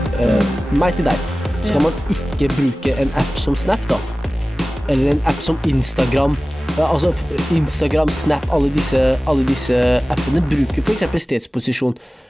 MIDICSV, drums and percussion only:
0, 0, Header, 1, 2, 480
1, 0, Start_track
1, 0, Key_signature, 0, "minor"
1, 0, Tempo, 348837
1, 78, Time_signature, 4, 2, 24, 8
1, 15370, End_track
2, 0, Start_track
2, 0, Title_t, "Drums"
2, 78, Note_on_c, 9, 36, 117
2, 78, Note_on_c, 9, 42, 97
2, 198, Note_on_c, 9, 37, 34
2, 216, Note_off_c, 9, 36, 0
2, 216, Note_off_c, 9, 42, 0
2, 317, Note_on_c, 9, 42, 70
2, 335, Note_off_c, 9, 37, 0
2, 455, Note_off_c, 9, 42, 0
2, 558, Note_on_c, 9, 38, 119
2, 558, Note_on_c, 9, 42, 98
2, 678, Note_on_c, 9, 37, 35
2, 696, Note_off_c, 9, 38, 0
2, 696, Note_off_c, 9, 42, 0
2, 798, Note_on_c, 9, 36, 102
2, 799, Note_on_c, 9, 42, 67
2, 816, Note_off_c, 9, 37, 0
2, 918, Note_on_c, 9, 37, 32
2, 936, Note_off_c, 9, 36, 0
2, 936, Note_off_c, 9, 42, 0
2, 1039, Note_on_c, 9, 42, 97
2, 1056, Note_off_c, 9, 37, 0
2, 1176, Note_off_c, 9, 42, 0
2, 1278, Note_on_c, 9, 42, 69
2, 1416, Note_off_c, 9, 42, 0
2, 1518, Note_on_c, 9, 38, 116
2, 1518, Note_on_c, 9, 42, 98
2, 1638, Note_on_c, 9, 37, 56
2, 1656, Note_off_c, 9, 38, 0
2, 1656, Note_off_c, 9, 42, 0
2, 1758, Note_on_c, 9, 46, 83
2, 1776, Note_off_c, 9, 37, 0
2, 1895, Note_off_c, 9, 46, 0
2, 1998, Note_on_c, 9, 42, 101
2, 1999, Note_on_c, 9, 36, 120
2, 2118, Note_on_c, 9, 37, 36
2, 2136, Note_off_c, 9, 36, 0
2, 2136, Note_off_c, 9, 42, 0
2, 2238, Note_on_c, 9, 42, 72
2, 2256, Note_off_c, 9, 37, 0
2, 2376, Note_off_c, 9, 42, 0
2, 2478, Note_on_c, 9, 38, 117
2, 2478, Note_on_c, 9, 42, 100
2, 2598, Note_off_c, 9, 38, 0
2, 2598, Note_on_c, 9, 37, 38
2, 2598, Note_on_c, 9, 38, 36
2, 2616, Note_off_c, 9, 42, 0
2, 2718, Note_on_c, 9, 36, 60
2, 2718, Note_on_c, 9, 42, 67
2, 2735, Note_off_c, 9, 37, 0
2, 2735, Note_off_c, 9, 38, 0
2, 2838, Note_on_c, 9, 37, 33
2, 2856, Note_off_c, 9, 36, 0
2, 2856, Note_off_c, 9, 42, 0
2, 2958, Note_on_c, 9, 42, 100
2, 2976, Note_off_c, 9, 37, 0
2, 3095, Note_off_c, 9, 42, 0
2, 3198, Note_on_c, 9, 42, 71
2, 3199, Note_on_c, 9, 36, 102
2, 3335, Note_off_c, 9, 42, 0
2, 3336, Note_off_c, 9, 36, 0
2, 3438, Note_on_c, 9, 38, 117
2, 3438, Note_on_c, 9, 42, 103
2, 3558, Note_on_c, 9, 37, 58
2, 3575, Note_off_c, 9, 38, 0
2, 3575, Note_off_c, 9, 42, 0
2, 3679, Note_on_c, 9, 46, 79
2, 3696, Note_off_c, 9, 37, 0
2, 3816, Note_off_c, 9, 46, 0
2, 3918, Note_on_c, 9, 36, 122
2, 3918, Note_on_c, 9, 42, 100
2, 3918, Note_on_c, 9, 49, 109
2, 4038, Note_on_c, 9, 37, 37
2, 4056, Note_off_c, 9, 36, 0
2, 4056, Note_off_c, 9, 42, 0
2, 4056, Note_off_c, 9, 49, 0
2, 4158, Note_on_c, 9, 42, 73
2, 4176, Note_off_c, 9, 37, 0
2, 4296, Note_off_c, 9, 42, 0
2, 4398, Note_on_c, 9, 38, 122
2, 4398, Note_on_c, 9, 42, 99
2, 4518, Note_on_c, 9, 37, 38
2, 4535, Note_off_c, 9, 38, 0
2, 4535, Note_off_c, 9, 42, 0
2, 4638, Note_on_c, 9, 36, 111
2, 4638, Note_on_c, 9, 42, 69
2, 4656, Note_off_c, 9, 37, 0
2, 4758, Note_on_c, 9, 37, 34
2, 4775, Note_off_c, 9, 42, 0
2, 4776, Note_off_c, 9, 36, 0
2, 4878, Note_on_c, 9, 42, 99
2, 4895, Note_off_c, 9, 37, 0
2, 5015, Note_off_c, 9, 42, 0
2, 5118, Note_on_c, 9, 42, 72
2, 5255, Note_off_c, 9, 42, 0
2, 5358, Note_on_c, 9, 38, 125
2, 5358, Note_on_c, 9, 42, 97
2, 5478, Note_on_c, 9, 37, 60
2, 5495, Note_off_c, 9, 38, 0
2, 5495, Note_off_c, 9, 42, 0
2, 5598, Note_on_c, 9, 46, 80
2, 5615, Note_off_c, 9, 37, 0
2, 5735, Note_off_c, 9, 46, 0
2, 5838, Note_on_c, 9, 36, 127
2, 5838, Note_on_c, 9, 42, 95
2, 5976, Note_off_c, 9, 36, 0
2, 5976, Note_off_c, 9, 42, 0
2, 6078, Note_on_c, 9, 42, 71
2, 6216, Note_off_c, 9, 42, 0
2, 6319, Note_on_c, 9, 38, 127
2, 6319, Note_on_c, 9, 42, 100
2, 6439, Note_on_c, 9, 37, 38
2, 6456, Note_off_c, 9, 38, 0
2, 6456, Note_off_c, 9, 42, 0
2, 6559, Note_on_c, 9, 36, 66
2, 6559, Note_on_c, 9, 42, 68
2, 6576, Note_off_c, 9, 37, 0
2, 6679, Note_on_c, 9, 37, 35
2, 6696, Note_off_c, 9, 36, 0
2, 6696, Note_off_c, 9, 42, 0
2, 6799, Note_on_c, 9, 42, 97
2, 6817, Note_off_c, 9, 37, 0
2, 6936, Note_off_c, 9, 42, 0
2, 7039, Note_on_c, 9, 36, 113
2, 7039, Note_on_c, 9, 42, 70
2, 7176, Note_off_c, 9, 36, 0
2, 7176, Note_off_c, 9, 42, 0
2, 7279, Note_on_c, 9, 38, 127
2, 7279, Note_on_c, 9, 42, 97
2, 7399, Note_on_c, 9, 37, 58
2, 7416, Note_off_c, 9, 38, 0
2, 7416, Note_off_c, 9, 42, 0
2, 7519, Note_on_c, 9, 46, 77
2, 7536, Note_off_c, 9, 37, 0
2, 7656, Note_off_c, 9, 46, 0
2, 7759, Note_on_c, 9, 36, 127
2, 7759, Note_on_c, 9, 42, 93
2, 7879, Note_on_c, 9, 37, 37
2, 7896, Note_off_c, 9, 36, 0
2, 7896, Note_off_c, 9, 42, 0
2, 7999, Note_on_c, 9, 42, 67
2, 8016, Note_off_c, 9, 37, 0
2, 8136, Note_off_c, 9, 42, 0
2, 8238, Note_on_c, 9, 38, 127
2, 8238, Note_on_c, 9, 42, 94
2, 8359, Note_on_c, 9, 37, 37
2, 8376, Note_off_c, 9, 38, 0
2, 8376, Note_off_c, 9, 42, 0
2, 8479, Note_on_c, 9, 36, 116
2, 8479, Note_on_c, 9, 42, 64
2, 8496, Note_off_c, 9, 37, 0
2, 8599, Note_on_c, 9, 37, 35
2, 8617, Note_off_c, 9, 36, 0
2, 8617, Note_off_c, 9, 42, 0
2, 8719, Note_on_c, 9, 42, 93
2, 8737, Note_off_c, 9, 37, 0
2, 8857, Note_off_c, 9, 42, 0
2, 8959, Note_on_c, 9, 42, 66
2, 9097, Note_off_c, 9, 42, 0
2, 9199, Note_on_c, 9, 38, 127
2, 9199, Note_on_c, 9, 42, 94
2, 9319, Note_on_c, 9, 37, 58
2, 9337, Note_off_c, 9, 38, 0
2, 9337, Note_off_c, 9, 42, 0
2, 9439, Note_on_c, 9, 46, 80
2, 9456, Note_off_c, 9, 37, 0
2, 9576, Note_off_c, 9, 46, 0
2, 9679, Note_on_c, 9, 36, 127
2, 9679, Note_on_c, 9, 42, 89
2, 9799, Note_on_c, 9, 37, 36
2, 9816, Note_off_c, 9, 36, 0
2, 9816, Note_off_c, 9, 42, 0
2, 9919, Note_on_c, 9, 42, 65
2, 9937, Note_off_c, 9, 37, 0
2, 10057, Note_off_c, 9, 42, 0
2, 10158, Note_on_c, 9, 38, 127
2, 10158, Note_on_c, 9, 42, 92
2, 10279, Note_on_c, 9, 37, 36
2, 10296, Note_off_c, 9, 38, 0
2, 10296, Note_off_c, 9, 42, 0
2, 10399, Note_on_c, 9, 36, 66
2, 10399, Note_on_c, 9, 42, 61
2, 10416, Note_off_c, 9, 37, 0
2, 10519, Note_on_c, 9, 37, 34
2, 10536, Note_off_c, 9, 36, 0
2, 10536, Note_off_c, 9, 42, 0
2, 10639, Note_on_c, 9, 42, 87
2, 10656, Note_off_c, 9, 37, 0
2, 10776, Note_off_c, 9, 42, 0
2, 10879, Note_on_c, 9, 36, 112
2, 10879, Note_on_c, 9, 42, 65
2, 11016, Note_off_c, 9, 36, 0
2, 11016, Note_off_c, 9, 42, 0
2, 11119, Note_on_c, 9, 38, 127
2, 11119, Note_on_c, 9, 42, 94
2, 11238, Note_on_c, 9, 37, 56
2, 11256, Note_off_c, 9, 38, 0
2, 11256, Note_off_c, 9, 42, 0
2, 11359, Note_on_c, 9, 46, 80
2, 11376, Note_off_c, 9, 37, 0
2, 11496, Note_off_c, 9, 46, 0
2, 11598, Note_on_c, 9, 36, 126
2, 11598, Note_on_c, 9, 42, 92
2, 11718, Note_on_c, 9, 37, 33
2, 11736, Note_off_c, 9, 36, 0
2, 11736, Note_off_c, 9, 42, 0
2, 11839, Note_on_c, 9, 42, 64
2, 11856, Note_off_c, 9, 37, 0
2, 11976, Note_off_c, 9, 42, 0
2, 12079, Note_on_c, 9, 38, 124
2, 12079, Note_on_c, 9, 42, 93
2, 12199, Note_on_c, 9, 37, 35
2, 12216, Note_off_c, 9, 38, 0
2, 12216, Note_off_c, 9, 42, 0
2, 12318, Note_on_c, 9, 42, 63
2, 12319, Note_on_c, 9, 36, 108
2, 12336, Note_off_c, 9, 37, 0
2, 12438, Note_on_c, 9, 37, 32
2, 12456, Note_off_c, 9, 36, 0
2, 12456, Note_off_c, 9, 42, 0
2, 12558, Note_on_c, 9, 42, 91
2, 12576, Note_off_c, 9, 37, 0
2, 12696, Note_off_c, 9, 42, 0
2, 12799, Note_on_c, 9, 42, 64
2, 12936, Note_off_c, 9, 42, 0
2, 13039, Note_on_c, 9, 38, 126
2, 13039, Note_on_c, 9, 42, 91
2, 13159, Note_on_c, 9, 37, 53
2, 13176, Note_off_c, 9, 38, 0
2, 13176, Note_off_c, 9, 42, 0
2, 13279, Note_on_c, 9, 46, 84
2, 13296, Note_off_c, 9, 37, 0
2, 13417, Note_off_c, 9, 46, 0
2, 13519, Note_on_c, 9, 36, 122
2, 13519, Note_on_c, 9, 42, 93
2, 13657, Note_off_c, 9, 36, 0
2, 13657, Note_off_c, 9, 42, 0
2, 13759, Note_on_c, 9, 42, 69
2, 13897, Note_off_c, 9, 42, 0
2, 13999, Note_on_c, 9, 38, 119
2, 13999, Note_on_c, 9, 42, 94
2, 14119, Note_on_c, 9, 37, 36
2, 14137, Note_off_c, 9, 38, 0
2, 14137, Note_off_c, 9, 42, 0
2, 14239, Note_on_c, 9, 36, 60
2, 14240, Note_on_c, 9, 42, 67
2, 14257, Note_off_c, 9, 37, 0
2, 14359, Note_on_c, 9, 37, 31
2, 14377, Note_off_c, 9, 36, 0
2, 14377, Note_off_c, 9, 42, 0
2, 14479, Note_on_c, 9, 42, 94
2, 14497, Note_off_c, 9, 37, 0
2, 14617, Note_off_c, 9, 42, 0
2, 14719, Note_on_c, 9, 36, 102
2, 14719, Note_on_c, 9, 42, 68
2, 14856, Note_off_c, 9, 36, 0
2, 14857, Note_off_c, 9, 42, 0
2, 14959, Note_on_c, 9, 38, 120
2, 14959, Note_on_c, 9, 42, 93
2, 15079, Note_on_c, 9, 37, 55
2, 15097, Note_off_c, 9, 38, 0
2, 15097, Note_off_c, 9, 42, 0
2, 15199, Note_on_c, 9, 46, 85
2, 15217, Note_off_c, 9, 37, 0
2, 15337, Note_off_c, 9, 46, 0
2, 15370, End_track
0, 0, End_of_file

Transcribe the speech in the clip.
eh, Meg til deg. Skal Ja. man ikke bruke en app som Snap, da? Eller en app som Instagram? Ja, altså Instagram, Snap, alle disse, alle disse appene bruker eksempel stedsposisjon.